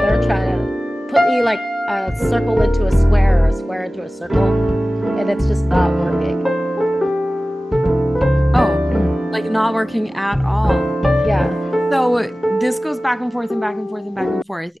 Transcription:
Already playing: G3 C4 D#4 F4 C5
0.00 D5
0.07 A#1 A#3 C4 D4
0.11 F4 A4
0.42 A#3 C4 D4
0.47 F4 G4
1.16 F5
2.07 A1
2.19 A1 A#3 C4 D4
2.23 F4 A4
2.57 D#1 A#4
2.89 E1 G3 A#3 D4
2.94 E4 A#4
3.24 G3 A#3 D4 E4
3.30 C5
4.30 A1 G3 A3 C#4
4.34 E4 A4
4.69 A1
5.01 G3 A3 C#4
5.05 E4 A4
5.39 C#2
5.71 D2 F3 C4 D4
5.76 E4 A4
6.07 F3 C4 D4 E4
6.13 A4
6.45 C5
6.77 G#4 A4
7.01 G4
7.72 C2 A4
7.84 C2 F3 C4 D4
7.88 E4 A4
8.15 B4
8.21 C#2 C5
8.54 D2 F3 C4 D4
8.58 E4 G4 D5
8.89 E3 C4 D4
8.93 F3 E4 A4
10.32 C2
10.64 D2 F3 C4 D4
10.69 E4 A4 C5
11.03 C2 D5
11.24 C#2
11.33 E3 C4
11.39 F3 D4 E4 C5
11.45 A4
11.73 A4
12.43 A4
13.50 G4
14.16 F#3 C4
14.20 D4 E4 F#4
14.27 A4

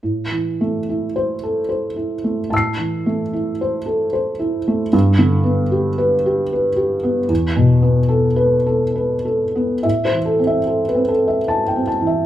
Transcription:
0.03 A2
0.32 E3
0.61 A3
0.89 E4
1.16 C5
1.43 A4
1.69 C5
1.96 E4
2.24 A3
2.50 A2 A5 E6
2.57 C7
2.78 E3
3.06 A3
3.33 E4
3.61 C5
3.86 A4
4.13 C5
4.39 E4
4.68 A3
4.93 G2
5.19 D3
5.44 B3
5.71 G4
5.98 B4
6.26 G4
6.53 B4
6.76 G4
7.03 B3
7.29 E2
7.56 B2
7.82 B3
8.09 A4
8.36 B4
8.66 A4
8.95 B4
9.25 A4
9.55 B3
9.83 A2 E5
10.05 C5
10.12 E3
10.26 A4
10.39 C4
10.47 E5
10.67 A4
10.88 B4
10.95 C4
11.08 A4
11.28 E5
11.48 A5
11.68 G5
11.76 C4
11.87 A5
12.01 E3
12.07 E5

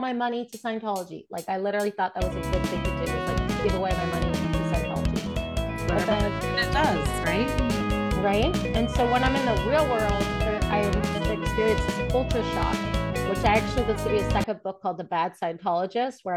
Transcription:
0.53 closed hi-hat
0.96 closed hi-hat
1.38 closed hi-hat
1.80 closed hi-hat
2.21 C#2 C#3 C#4 E4 E5, kick, closed hi-hat
2.32 B4
2.43 C#2 B3, closed hi-hat
2.53 C#5, kick, snare
2.64 C#4, snare, closed hi-hat
2.75 C#2 D#5
2.85 E3 B3 C#5, kick, closed hi-hat
3.06 C#2 C#4 F#4 B4, closed hi-hat
3.17 C#5
3.27 B1 G#2 B3, closed hi-hat
3.38 D#5, kick
3.48 G#4, snare, closed hi-hat
3.59 B1 B4
3.67 C#4 E4 E5, kick, closed hi-hat
3.90 E2 D#4 F#4 E5, kick, closed hi-hat
4.01 B4
4.13 E2 G#3, closed hi-hat
4.22 C#5, kick
4.29 D#4
4.34 D#4, snare, closed hi-hat
4.43 E3 D#5
4.53 E3 G#3 C#5, kick, closed hi-hat
4.73 B1 D#4 B4, kick, closed hi-hat
4.85 C#5
4.95 E2 B2 G#3, closed hi-hat
5.05 D#5, kick
5.16 E4, snare, closed hi-hat
5.26 E2 F#4 B4
5.36 D#4 E5, kick, snare, closed hi-hat
5.57 A1 A2 B3 E4 E5, kick, closed hi-hat
5.67 C#4 B4
5.78 A1 G#3, closed hi-hat
5.89 C#5, kick
5.98 C#4, snare, closed hi-hat
6.11 A1 D#5
6.20 E3 G#3 C#5, kick, closed hi-hat
6.41 A1 C#4 F#4 B4, closed hi-hat
6.54 C#5
6.62 G#1 B2, closed hi-hat
6.73 D#5, kick
6.83 A2 G#4, snare, closed hi-hat
6.95 G#1 C#5
7.06 G#1 G#2 G#3 B3 D#4 F#4 F#5, kick, snare, closed hi-hat
7.25 B3 D#4 D#5, closed hi-hat
7.38 B4
7.48 G#1 D#4, closed hi-hat
7.58 C#5, kick
7.69 G#3 B3 G#4, snare, closed hi-hat
7.80 G#2 D#5
7.90 D#4 C#5, kick, closed hi-hat
8.11 D#2 D#3 B3 B4, kick, closed hi-hat
8.23 C#5
8.33 G#1 E4, closed hi-hat
8.43 F#4 D#5, kick
8.54 B1 D#4, snare, closed hi-hat
8.65 B4
8.74 C#2 G#2 D#4 D#5, kick, closed hi-hat
8.93 C#2 C#3 D#4 B4 E5, kick, closed hi-hat
9.06 B4
9.15 C#2 B3, closed hi-hat
9.26 C#5, kick
9.36 D#4, snare, closed hi-hat
9.48 C#2 D#5
9.57 E3 B3 C#5, kick, closed hi-hat
9.76 C#2 D#4 G#4, closed hi-hat
9.80 B4
9.90 C#5
9.98 B1 G#2 B3, closed hi-hat
10.09 D#5, kick
10.20 E4, snare, closed hi-hat
10.32 B1 B4
10.40 D#4 E5, kick, closed hi-hat
10.59 E2 F#4 E5, kick, closed hi-hat
10.63 E2 E3 G#3 D#4
10.72 B4
10.83 E2 G#3, closed hi-hat
10.93 C#5, kick
11.00 D#4 G#4, snare, closed hi-hat
11.15 E3 D#5
11.20 B4
11.24 E3 G#3 C#5, kick, closed hi-hat
11.42 B4
11.46 B1 D#4 B4, kick, closed hi-hat
11.58 C#5
11.67 E2 B2 G#3, closed hi-hat
11.78 D#5, kick
11.88 F#4, snare, closed hi-hat
11.99 B1 B4
12.09 D#4 E5, kick, closed hi-hat
12.29 A1 A2 C#4 E4 E5, kick, closed hi-hat
12.41 B4
12.52 A1 G#3, closed hi-hat
12.63 C#5, kick
12.73 C#4, snare, closed hi-hat
12.84 A1 D#5
12.93 E3 G#3 C#5, kick, snare, closed hi-hat
13.12 A1 C#4 F#4 B4, closed hi-hat
13.26 C#5
13.35 G#1 B2, closed hi-hat
13.43 E4, kick
13.47 D#5
13.52 A2 G#4, snare, closed hi-hat
13.68 G#1 C#5
13.77 G#1 G#2 D#4 F#5, kick, closed hi-hat
13.96 G#3 D#4 D#5, closed hi-hat
14.08 B3 B4
14.19 G#1 D#4, closed hi-hat
14.30 C#5, kick, snare
14.40 G#3, snare, closed hi-hat

